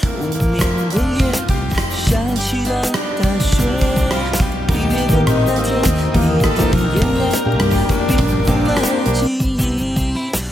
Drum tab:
HH |xxxxxxxx|xxxxxxxx|xxxxxxxx|xxxxxxxx|
SD |--r---r-|--r---r-|--r---r-|--r---r-|
BD |o---oo-o|---ooo-o|o---oo-o|o--ooo--|